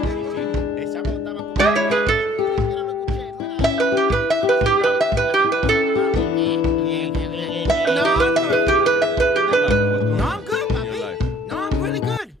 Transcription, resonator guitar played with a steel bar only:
X:1
M:4/4
L:1/8
Q:"Swing" 1/4=118
K:Emix
V:1 name="Resonator guitar played with a steel bar"
E2 z4 (3[Ge] [Ec] [GB] | A2 z4 (3e B =G | (3B e B (3=G B e (3B G B A2 | z6 (3e B =G |
(3B e B (3=G B e (3B G B B2- | B4 z4 |]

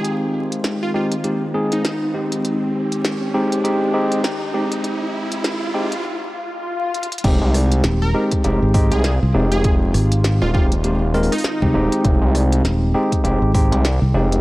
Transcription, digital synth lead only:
X:1
M:4/4
L:1/16
Q:"Swing 16ths" 1/4=100
K:Fm
V:1 name="Digital synth lead"
A z4 F F z4 E4- E- | E z12 z3 | z16 | z4 z B2 z4 A2 z2 A- |
A z4 F F z4 E4- E- | E z12 z3 |]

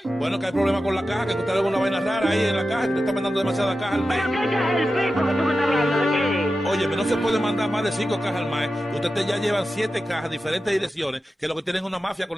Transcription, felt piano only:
X:1
M:7/8
L:1/8
Q:1/4=119
K:Bb
V:1 name="Felt piano"
C2 D G2 A G | C2 =E G2 A G | C2 D G2 A G | C2 D G2 A G |
[B,DFB]6- [B,DFB]- | [B,DFB]6- [B,DFB] |]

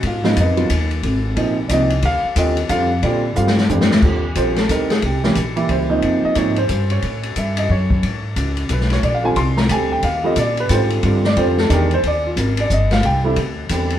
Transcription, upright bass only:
X:1
M:3/4
L:1/8
Q:"Swing" 1/4=180
K:Eb
V:1 name="Upright bass" clef=bass
A,,2 F,,2 E,,2 | A,,,2 B,,,2 C,,2 | D,, z E,,2 F,,2 | B,,2 G,,2 F,,2 |
E,,2 B,,,2 D,,2 | C,,2 B,,,2 _D,,2 | F,, z A,,2 G,,2 | =A,,2 G,,2 _G,,2 |
A,,2 _D,,2 _C,,2 | B,,,2 C,,2 D,,2 | E,,2 B,,2 A,,2 | G,,2 F,,2 _F,,2 |
E,,2 A,,,2 G,,,2 | C,,2 D,,2 =E,,2 |]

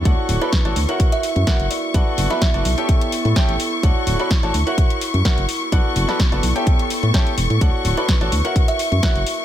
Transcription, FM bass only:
X:1
M:4/4
L:1/16
Q:"Swing 16ths" 1/4=127
K:D
V:1 name="FM bass" clef=bass
D,, z D,,, z2 A,,, D,, z4 F,, z F,,, z2 | B,,, z F,,, z2 F,,, B,,, z4 A,, z A,,, z2 | D,, z D,,, z2 A,,, D,, z4 F,, z F,,, z2 | B,,, z F,,, z2 F,,, B,,, z4 A,, z2 E,,, A,, |
D,, z D,,, z2 A,,, D,, z4 F,, z F,,, z2 |]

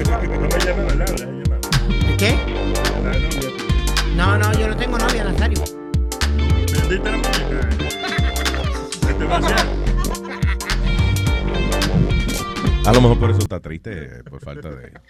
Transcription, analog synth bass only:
X:1
M:4/4
L:1/8
Q:"Swing 16ths" 1/4=107
K:Gm
V:1 name="Analog synth bass" clef=bass
z3 F,,, z2 F,,, G,, | z3 F,,, z G,,,2 G,, | z3 D,, z2 D,, F,, | z3 D,, z4 |
z3 F,,, z2 F,,, G,, | z3 F,,, z G,,,2 G,, |]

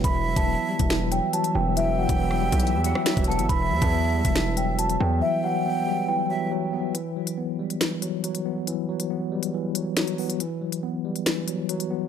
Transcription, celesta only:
X:1
M:4/4
L:1/16
Q:1/4=139
K:Em
V:1 name="Celesta"
b3 a6- a g2 a2 g2 | e2 f6 g6 a2 | b3 a6- a g2 a2 g2 | e2 f6 g8 |
z16 | z16 | z16 |]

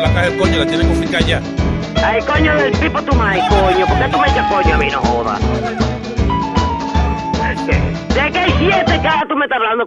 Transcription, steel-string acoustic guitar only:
X:1
M:4/4
L:1/8
Q:"Swing" 1/4=156
K:Emix
V:1 name="Steel-string acoustic guitar"
[A,,E,=G,CE] [G,CE] [E,G,CE] [G,CE] [A,,E,G,CE] [G,CE] [E,G,CE] [G,CE] | [E,,B,,E,G,DE] [E,G,DE] [E,G,DE] [E,G,DE] [E,,B,,E,G,DE] [E,G,DE] [E,G,DE] [E,G,DE] | [E,,B,,E,G,DE] [E,G,DE] [E,G,DE] [E,G,DE] [E,,B,,E,G,DE] [E,G,DE] [E,G,DE] [E,G,DE] | [B,,^D,A,B,F] [A,B,F] [D,A,B,F] [A,B,F] [B,,D,A,B,F] [A,B,F] [D,A,B,F] [A,B,F] |
[A,,E,=G,CE] [G,CE] [E,G,CE] [G,CE] [A,,E,G,CE] [G,CE] [E,G,CE] [G,CE] | [E,,B,,E,G,DE] [E,G,DE] [E,G,DE] [E,G,DE] [E,,B,,E,G,DE] [E,G,DE] [E,G,DE] [E,G,DE] |]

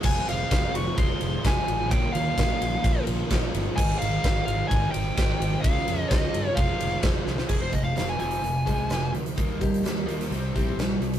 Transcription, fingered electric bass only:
X:1
M:4/4
L:1/8
Q:1/4=129
K:Fm
V:1 name="Fingered electric bass" clef=bass
F,,, F,,, F,,, F,,, F,,, F,,, F,,, =A,,, | B,,, E,, B,,, B,,, B,,, B,,, B,,, G,,, | A,,, A,,, A,,, A,,, A,,, A,,, A,,, A,,, | D,, F,, D,, G,, F,,, F,,, F,,, C,, |
F,,,2 F,,, F,,, F,,, C,, F,,, =D,, | E,, E,, E,, E,, C,, B,,, B,,, C,, |]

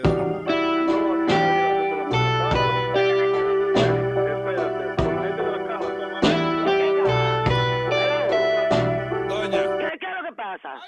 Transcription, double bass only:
X:1
M:12/8
L:1/8
Q:3/8=49
K:Em
V:1 name="Double bass" clef=bass
E,,3 E,,2 B,,, B,,,3 B,,,3 | E,,3 E,,2 B,,, B,,,3 B,,,3 |]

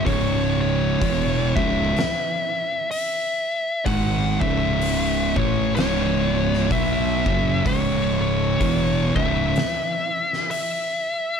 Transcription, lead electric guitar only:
X:1
M:4/4
L:1/8
Q:"Swing" 1/4=63
K:C#m
V:1 name="Lead electric guitar"
c c2 e3 e2 | f e2 c c2 e2 | c c2 e3 e2 |]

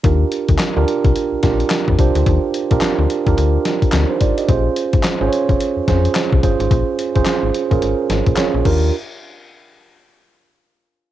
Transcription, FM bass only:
X:1
M:4/4
L:1/16
Q:"Swing 16ths" 1/4=108
K:Eb
V:1 name="FM bass" clef=bass
E,,2 z D,, z D,, z C,, z B,,, B,,,2 z F,, C,, D,, | E,, z2 B,,, z D,, z E,, D,,2 z2 D,, z A,,, z | B,,,2 z A,,, z A,,, z F,,, z F,, F,,2 z C,, G,,, A,,, | B,,, z2 F,,, z A,,, z B,,, A,,, z A,,, B,,, z B,,, E,,2 |
z16 |]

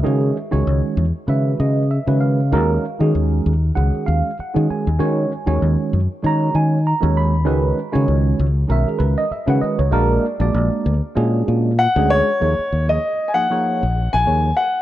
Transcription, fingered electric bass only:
X:1
M:4/4
L:1/16
Q:"Swing 16ths" 1/4=97
K:Ebphr
V:1 name="Fingered electric bass" clef=bass
D,2 z D,, D,, z F,, z D,2 D,3 D,3 | E,,2 z E, E,,2 E,,2 D,, z E,, z2 E, z E,, | E,2 z E,, E,, z G,, z E,2 E,3 E,,3 | D,,2 z D, D,,2 D,,2 C,, z D,, z2 D, z D,, |
B,,,2 z B,,, B,,, z =D,, z B,,2 B,,3 D,,2 z | [K:Ebm] E,, z E,,2 z4 z B,,,2 B,,, E,,2 z2 |]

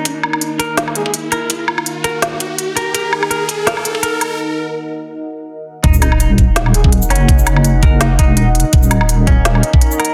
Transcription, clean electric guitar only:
X:1
M:4/4
L:1/8
Q:"Swing 16ths" 1/4=166
K:Ebm
V:1 name="Clean electric guitar"
z3 B z3 B | z3 B z3 B | B z B z B z B z | z8 |
E E E z4 D- | D3 B E E E z | z3 D4 B |]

